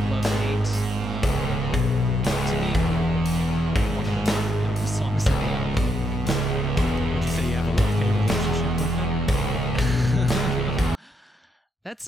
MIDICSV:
0, 0, Header, 1, 4, 480
1, 0, Start_track
1, 0, Key_signature, 4, "minor"
1, 0, Tempo, 1005025
1, 593, Time_signature, 4, 2, 24, 8
1, 5230, End_track
2, 0, Start_track
2, 0, Title_t, "Distorted electric guitar"
2, 0, Program_c, 0, 30
2, 0, Note_on_c, 0, 44, 87
2, 582, Note_off_c, 0, 44, 0
2, 585, Note_on_c, 0, 37, 107
2, 822, Note_off_c, 0, 37, 0
2, 828, Note_on_c, 0, 47, 102
2, 1064, Note_off_c, 0, 47, 0
2, 1067, Note_on_c, 0, 37, 85
2, 1303, Note_off_c, 0, 37, 0
2, 1309, Note_on_c, 0, 40, 104
2, 1785, Note_off_c, 0, 40, 0
2, 1788, Note_on_c, 0, 44, 96
2, 2505, Note_off_c, 0, 44, 0
2, 2512, Note_on_c, 0, 37, 120
2, 2747, Note_off_c, 0, 37, 0
2, 2750, Note_on_c, 0, 47, 110
2, 2986, Note_off_c, 0, 47, 0
2, 2990, Note_on_c, 0, 37, 89
2, 3225, Note_off_c, 0, 37, 0
2, 3231, Note_on_c, 0, 40, 89
2, 3706, Note_off_c, 0, 40, 0
2, 3714, Note_on_c, 0, 44, 95
2, 3947, Note_off_c, 0, 44, 0
2, 3951, Note_on_c, 0, 40, 103
2, 4425, Note_off_c, 0, 40, 0
2, 4430, Note_on_c, 0, 37, 103
2, 4664, Note_off_c, 0, 37, 0
2, 4671, Note_on_c, 0, 47, 92
2, 4904, Note_off_c, 0, 47, 0
2, 4911, Note_on_c, 0, 37, 93
2, 5144, Note_off_c, 0, 37, 0
2, 5148, Note_on_c, 0, 40, 104
2, 5230, Note_off_c, 0, 40, 0
2, 5230, End_track
3, 0, Start_track
3, 0, Title_t, "Fingered electric bass"
3, 0, Program_c, 1, 33
3, 0, Note_on_c, 1, 32, 102
3, 572, Note_off_c, 1, 32, 0
3, 589, Note_on_c, 1, 25, 86
3, 814, Note_off_c, 1, 25, 0
3, 830, Note_on_c, 1, 35, 107
3, 1055, Note_off_c, 1, 35, 0
3, 1075, Note_on_c, 1, 25, 98
3, 1298, Note_off_c, 1, 25, 0
3, 1314, Note_on_c, 1, 28, 96
3, 1776, Note_off_c, 1, 28, 0
3, 1794, Note_on_c, 1, 32, 99
3, 2496, Note_off_c, 1, 32, 0
3, 2516, Note_on_c, 1, 25, 89
3, 2739, Note_off_c, 1, 25, 0
3, 2755, Note_on_c, 1, 35, 107
3, 2978, Note_off_c, 1, 35, 0
3, 2993, Note_on_c, 1, 25, 104
3, 3218, Note_off_c, 1, 25, 0
3, 3234, Note_on_c, 1, 28, 89
3, 3696, Note_off_c, 1, 28, 0
3, 3717, Note_on_c, 1, 32, 107
3, 3939, Note_off_c, 1, 32, 0
3, 3959, Note_on_c, 1, 28, 100
3, 4417, Note_off_c, 1, 28, 0
3, 4435, Note_on_c, 1, 25, 89
3, 4657, Note_off_c, 1, 25, 0
3, 4674, Note_on_c, 1, 35, 90
3, 4896, Note_off_c, 1, 35, 0
3, 4909, Note_on_c, 1, 25, 103
3, 5133, Note_off_c, 1, 25, 0
3, 5152, Note_on_c, 1, 28, 86
3, 5230, Note_off_c, 1, 28, 0
3, 5230, End_track
4, 0, Start_track
4, 0, Title_t, "Drums"
4, 109, Note_on_c, 9, 46, 81
4, 119, Note_on_c, 9, 38, 116
4, 156, Note_off_c, 9, 46, 0
4, 166, Note_off_c, 9, 38, 0
4, 350, Note_on_c, 9, 46, 58
4, 398, Note_off_c, 9, 46, 0
4, 588, Note_on_c, 9, 46, 85
4, 589, Note_on_c, 9, 36, 113
4, 636, Note_off_c, 9, 46, 0
4, 637, Note_off_c, 9, 36, 0
4, 830, Note_on_c, 9, 36, 98
4, 831, Note_on_c, 9, 46, 57
4, 878, Note_off_c, 9, 36, 0
4, 879, Note_off_c, 9, 46, 0
4, 1072, Note_on_c, 9, 46, 81
4, 1082, Note_on_c, 9, 38, 105
4, 1120, Note_off_c, 9, 46, 0
4, 1130, Note_off_c, 9, 38, 0
4, 1312, Note_on_c, 9, 36, 107
4, 1315, Note_on_c, 9, 46, 51
4, 1360, Note_off_c, 9, 36, 0
4, 1362, Note_off_c, 9, 46, 0
4, 1555, Note_on_c, 9, 46, 73
4, 1603, Note_off_c, 9, 46, 0
4, 1794, Note_on_c, 9, 36, 114
4, 1797, Note_on_c, 9, 46, 61
4, 1842, Note_off_c, 9, 36, 0
4, 1845, Note_off_c, 9, 46, 0
4, 1926, Note_on_c, 9, 38, 37
4, 1974, Note_off_c, 9, 38, 0
4, 2033, Note_on_c, 9, 46, 86
4, 2043, Note_on_c, 9, 38, 124
4, 2081, Note_off_c, 9, 46, 0
4, 2091, Note_off_c, 9, 38, 0
4, 2274, Note_on_c, 9, 46, 52
4, 2322, Note_off_c, 9, 46, 0
4, 2513, Note_on_c, 9, 46, 71
4, 2514, Note_on_c, 9, 36, 120
4, 2560, Note_off_c, 9, 46, 0
4, 2562, Note_off_c, 9, 36, 0
4, 2755, Note_on_c, 9, 36, 102
4, 2755, Note_on_c, 9, 46, 58
4, 2802, Note_off_c, 9, 46, 0
4, 2803, Note_off_c, 9, 36, 0
4, 2993, Note_on_c, 9, 46, 75
4, 3003, Note_on_c, 9, 38, 117
4, 3041, Note_off_c, 9, 46, 0
4, 3051, Note_off_c, 9, 38, 0
4, 3235, Note_on_c, 9, 36, 102
4, 3235, Note_on_c, 9, 46, 52
4, 3282, Note_off_c, 9, 46, 0
4, 3283, Note_off_c, 9, 36, 0
4, 3473, Note_on_c, 9, 46, 79
4, 3521, Note_off_c, 9, 46, 0
4, 3714, Note_on_c, 9, 46, 69
4, 3715, Note_on_c, 9, 36, 116
4, 3762, Note_off_c, 9, 46, 0
4, 3763, Note_off_c, 9, 36, 0
4, 3954, Note_on_c, 9, 46, 83
4, 3964, Note_on_c, 9, 38, 122
4, 4001, Note_off_c, 9, 46, 0
4, 4011, Note_off_c, 9, 38, 0
4, 4194, Note_on_c, 9, 46, 59
4, 4242, Note_off_c, 9, 46, 0
4, 4434, Note_on_c, 9, 46, 87
4, 4435, Note_on_c, 9, 36, 116
4, 4481, Note_off_c, 9, 46, 0
4, 4482, Note_off_c, 9, 36, 0
4, 4673, Note_on_c, 9, 36, 101
4, 4676, Note_on_c, 9, 46, 54
4, 4721, Note_off_c, 9, 36, 0
4, 4724, Note_off_c, 9, 46, 0
4, 4911, Note_on_c, 9, 46, 85
4, 4921, Note_on_c, 9, 38, 111
4, 4959, Note_off_c, 9, 46, 0
4, 4969, Note_off_c, 9, 38, 0
4, 5151, Note_on_c, 9, 36, 92
4, 5153, Note_on_c, 9, 46, 57
4, 5199, Note_off_c, 9, 36, 0
4, 5201, Note_off_c, 9, 46, 0
4, 5230, End_track
0, 0, End_of_file